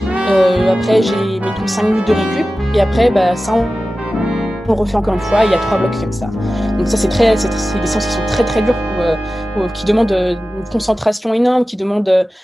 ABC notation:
X:1
M:4/4
L:1/8
Q:"Swing" 1/4=109
K:Ab
V:1 name="Trumpet section"
[B,DG]2 [B,DA]2 [G,^C=E=A] [G,CE=B] [=B,CG] [G,CEA] | [CDG]2 [CDA]2 [B,EGc] [G,CEB] [G,CEB] [B,EGc] | [A,DFB]2 z [G,D_F=A]4 z | [Fcea]8- |
[Fcea]8 |]
V:2 name="Grand piano"
z8 | z8 | z8 | z2 [Acfac'f'a']6- |
[Acfac'f'a']8 |]
V:3 name="Grand piano"
z3 [G,=A,_CD_F] z4 | [F,A,CDE] z2 [E,G,B,CE] z4 | [F,A,B,DE] z4 z [G,=A,=B,^C=E] z | [A,,A,B,CF]8- |
[A,,A,B,CF]8 |]
V:4 name="Trombone section" clef=bass
[B,,D,G,]2 [B,,D,A,]2 [^C,=E,=A,] [E,G,=B,] [C,E,G,] [C,E,A,] | [A,,D,G,]2 [D,F,A,]2 [E,G,C] [E,G,B,] [E,G,B,] [E,G,C] | [B,,D,B,]2 z [D,_F,=A,]4 z | [A,,E,F,C]8- |
[A,,E,F,C]8 |]
V:5 name="Upright bass" clef=bass
E,, z B,,2 =A,,2 G,, z | F,,2 D,,2 C,,2 B,,,2 | A,,,2 G,,,2 =A,,,2 (3=B,,, A,,, G,,, | A,,,8- |
A,,,8 |]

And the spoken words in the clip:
Après j'ai mettons 5 minutes de récup et après bah ça on refait encore une fois, il y a trois blocs comme ça. Donc ça, c'est très, c'est, des séances qui sont très très dures, ou, euh, qui demandent euh, une concentration énorme, qui demandent euh,